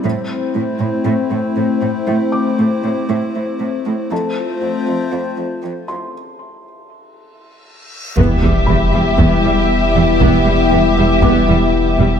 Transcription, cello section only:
X:1
M:4/4
L:1/8
Q:1/4=118
K:Ephr
V:1 name="Cello section" clef=bass
A,, z A,, A,, A,, A,, A,, A,, | A,, z A,, A,, A,, A,, A,, A,, | F,, z F,, F,, F,, F,, F,, F,, | z8 |
E,, E,, E,, E,, E,, E,, z E,, | E,, E,, E,, E,, E,, E,, z E,, |]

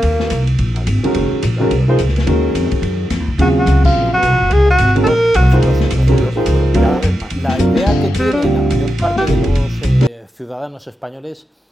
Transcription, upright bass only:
X:1
M:4/4
L:1/8
Q:"Swing" 1/4=214
K:Ebdor
V:1 name="Upright bass" clef=bass
E,,2 C,,2 B,,,2 A,,, z | G,,, z B,,,2 C,,2 D,,2 | E,,2 F,, z G,,2 (3F,, E,, D,, | E,,2 D,,2 B,,,2 (3C,, B,,, G,,, |
D,,2 A,,,2 B,,,2 C,,2 | D,,2 C,,2 B,,,2 D,,2 | =D,, z ^F,, z ^E,,2 F,, z | [K:Gdor] G,,2 E,, z D,,2 B,,,2 |
G,,,2 (3A,,, G,,, F,,, B,,,2 C,,2 |]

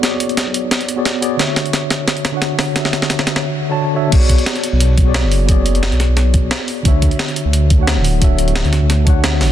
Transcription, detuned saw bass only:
X:1
M:4/4
L:1/16
Q:"Swing 16ths" 1/4=176
K:Bdor
V:1 name="Detuned saw bass" clef=bass
F,,,4- F,,, B,,,2 B,,,4- B,,, z4 | D,,3 z4 D,,6 D,,,3- | D,,,4- D,,, D,,2 D,, z8 | B,,,3 z4 B,,,6 F,,,3- |
F,,,4- F,,, B,,,2 B,,,4- B,,, z4 | D,,3 z4 D,,6 D,,,3- | D,,,4- D,,, D,,2 D,,6- D,, A,,,2 |]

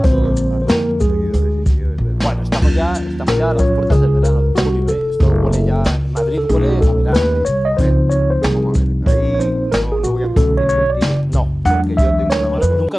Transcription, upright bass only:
X:1
M:4/4
L:1/8
Q:"Swing 16ths" 1/4=93
K:Ebdor
V:1 name="Upright bass" clef=bass
B,,,2 F,,2 =D,,2 B,,,2 | E,,2 B,,,2 D,,2 C,, F,,, | G,,,2 D,,2 =B,,,2 ^D,, C,, | D,,2 C,,2 B,,,2 A,,, B,,, |
=B,,,2 ^F,,,2 =E,,2 =D,, =F,, |]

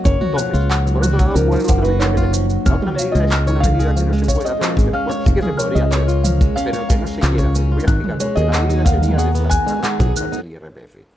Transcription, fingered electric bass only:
X:1
M:4/4
L:1/16
Q:1/4=92
K:C#mix
V:1 name="Fingered electric bass" clef=bass
F,,, z2 C,,4 z C,, z F,,,4- F,,, z | E,,, z2 C,,6- C,, z3 G,,, z2 | E,,, z2 C,,4 z4 z C,,3 z | G,,, z2 D,,6- D,, z3 B,,, z2 |]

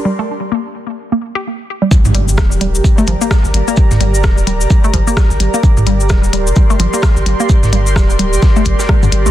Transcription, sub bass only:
X:1
M:4/4
L:1/16
Q:"Swing 16ths" 1/4=129
K:Gm
V:1 name="Sub bass" clef=bass
z16 | z G,,, G,,,2 D,,,3 G,,, z2 G,,, z2 G,,, G,,, z | z G,,, G,,,2 D,,,3 G,,, z2 G,,, z2 G,,, G,,, z | z G,,, G,,,2 D,,,3 G,,, z2 G,,, z2 G,,, G,,, z |
z G,,, G,,,2 D,,,3 G,,, z2 G,,, z2 G,, G,,, G,, |]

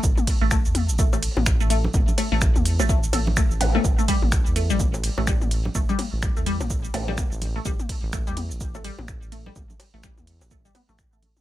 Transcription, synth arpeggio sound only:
X:1
M:4/4
L:1/16
Q:"Swing 16ths" 1/4=126
K:C
V:1 name="Synth arpeggio sound"
z3 A, A, z3 A, A, z3 A, A, z | z2 A, A, z3 A, A, z A z A, z B, A, | z A, G, z3 A, G, z3 A, G, z3 | A, G, z3 A, G, z3 A, G, z3 A, |
G, z3 A, G, z3 A, G, z3 A, G, | z3 A, G, z3 A, G, B, A, z A, z2 |]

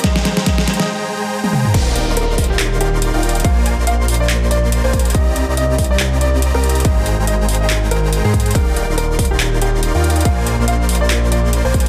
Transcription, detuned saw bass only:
X:1
M:4/4
L:1/16
Q:"Swing 16ths" 1/4=141
K:Eb
V:1 name="Detuned saw bass" clef=bass
z16 | E,,,3 E,,,8- E,,,2 E,,,3 | B,,,3 B,,,8- B,,,2 B,,,3 | C,,3 C,,8- C,,2 C,,3 |
A,,,3 A,,,8- A,,,2 A,,3 | E,,,3 E,,,8- E,,,2 E,,3 | B,,,3 B,,,8- B,,,2 B,,,3 |]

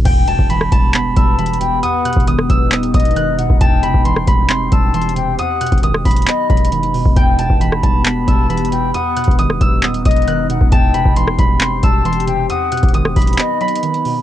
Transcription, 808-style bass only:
X:1
M:4/4
L:1/16
Q:1/4=135
K:Em
V:1 name="808-style bass" clef=bass
E,,,3 E,,,3 E,,,4 E,,,6 | z3 E,,,3 E,,,2 ^D,,,2 E,,,4- E,,, D,,, | E,,,3 E,,,3 E,,,4 E,,,6 | z3 E,,,3 E,,,2 z2 E,,,4- E,,, E,,, |
E,,,3 E,,,3 E,,,4 E,,,6 | z3 E,,,3 E,,,2 ^D,,,2 E,,,4- E,,, D,,, | E,,,3 E,,,3 E,,,4 E,,,6 | z3 E,,,3 E,,,2 z8 |]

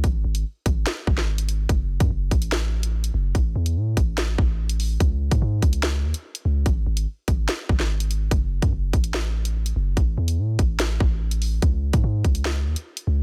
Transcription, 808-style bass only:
X:1
M:4/4
L:1/16
Q:1/4=145
K:C#m
V:1 name="808-style bass" clef=bass
G,,,2 G,,,2 z2 G,,,2 z2 G,,,6 | F,,,3 F,, F,,,2 A,,,8 F,,,2 | A,,,2 E,,2 A,,2 A,,,4 A,,,6 | C,,3 G,, G,,2 C,,4 D,, z3 C,,2 |
G,,,2 G,,,2 z2 G,,,2 z2 G,,,6 | F,,,3 F,, F,,,2 A,,,8 F,,,2 | A,,,2 E,,2 A,,2 A,,,4 A,,,6 | C,,3 G,, G,,2 C,,4 D,, z3 C,,2 |]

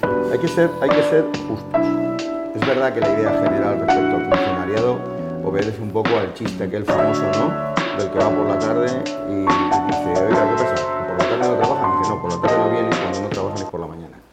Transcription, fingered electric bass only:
X:1
M:4/4
L:1/16
Q:"Swing 16ths" 1/4=70
K:D
V:1 name="Fingered electric bass" clef=bass
E,,,4 z2 F,,,2 B,,,2 z4 G,,,2 | A,,,4 z2 B,,,2 E,,2 z4 F,, z | D,,4 z2 A,,,2 A,,,2 z4 E,,,2 | F,,,4 z2 G,,,2 =F,,,2 z4 G,,, z |]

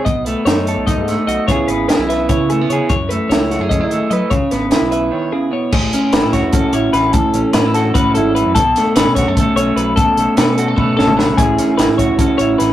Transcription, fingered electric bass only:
X:1
M:7/8
L:1/16
Q:1/4=148
K:Alyd
V:1 name="Fingered electric bass" clef=bass
B,,, B,,,2 z F,,3 B,,,2 G,,2 z B,,, z | C,, z G,,,2 z B,,,3 C,4 C, z | F,, F,,2 z C,,3 F,,2 D,2 z F, z | C,, z G,,,2 z B,,,3 z6 |
A,,,2 z2 G,,, A,,2 E,, A,,, z A,,,2 A,,,2 | z2 A,,, z A,,4 A,,2 G,,,3 F,, | B,,,2 z2 A,,, B,,2 F,, B,,, z B,,,2 B,,,2 | z2 B,,, z B,,4 B,,2 A,,,3 B,,, |
A,,,2 z2 G,,, A,,2 E,, A,,, z A,,,2 A,,,2 |]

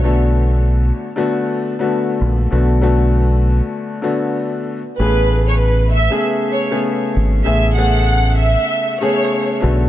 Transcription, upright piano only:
X:1
M:4/4
L:1/16
Q:"Swing 16ths" 1/4=97
K:A
V:1 name="Upright piano"
[D,A,B,F]6 z [D,A,B,F]4 [D,A,B,F]4- [D,A,B,F] | [D,A,B,F]2 [D,A,B,F]6- [D,A,B,F] z [D,A,B,F]4- [D,A,B,F] z | [C,A,B,G]6 z [C,A,B,G]4 [C,A,B,G]4- [C,A,B,G] | [C,A,B,G]2 [C,A,B,G]6- [C,A,B,G] z [C,A,B,G]4 [D,A,B,F] z |]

